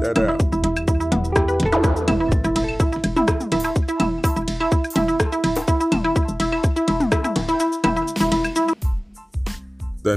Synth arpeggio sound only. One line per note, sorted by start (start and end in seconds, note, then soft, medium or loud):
0.16 0.20 E4 medium
0.28 0.31 E4 medium
0.53 0.56 E4 medium
0.64 0.66 E4 medium
0.88 0.92 E4 medium
1.00 1.02 E4 medium
1.12 1.18 B3 medium
1.36 1.38 E4 medium
1.48 1.54 B4 medium
1.72 1.76 E4 medium
1.84 1.86 E4 medium
2.08 2.14 E4 loud
2.20 2.22 E4 medium
2.44 2.50 E4 loud
2.56 2.58 E4 medium
2.80 2.86 E4 loud
2.92 2.95 E4 medium
3.16 3.22 E4 loud
3.28 3.30 E4 medium
3.52 3.58 E4 loud
3.65 3.67 E4 medium
3.89 3.94 E4 loud
4.00 4.02 E4 medium
4.24 4.30 E4 loud
4.36 4.39 E4 medium
4.60 4.66 E4 loud
4.72 4.74 E4 medium
4.96 5.02 E4 loud
5.08 5.11 E4 medium
5.32 5.38 E4 loud
5.44 5.46 E4 medium
5.68 5.74 E4 loud
5.80 5.83 E4 medium
6.04 6.10 E4 loud
6.16 6.18 E4 medium
6.40 6.46 E4 loud
6.52 6.54 E4 medium
6.76 6.82 E4 loud
6.88 6.90 E4 medium
7.12 7.18 E4 loud
7.24 7.27 E4 medium
7.49 7.54 E4 loud
7.60 7.62 E4 medium
7.84 7.90 E4 loud
7.96 7.99 E4 medium
8.20 8.26 E4 loud
8.32 8.34 E4 medium
8.56 8.62 E4 loud
8.68 8.71 E4 medium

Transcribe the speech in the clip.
that out. The